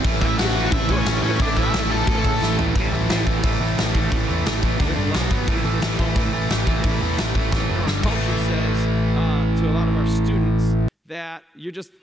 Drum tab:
CC |--------|--------|--------|--------|
HH |o-o-o-o-|o-o-o---|o-o-o-o-|o-o-o-o-|
SD |--o---o-|--o---o-|--o---o-|--o---o-|
FT |--------|-------o|--------|--------|
BD |oo--oo--|oo--oo--|o--oo--o|o--oo--o|

CC |--------|-------x|--------|--------|
HH |o-o-o-o-|o-o-----|--------|--------|
SD |--o---o-|--o-o-o-|--------|--------|
FT |--------|--------|--------|--------|
BD |o--oo--o|o--oo--o|--------|--------|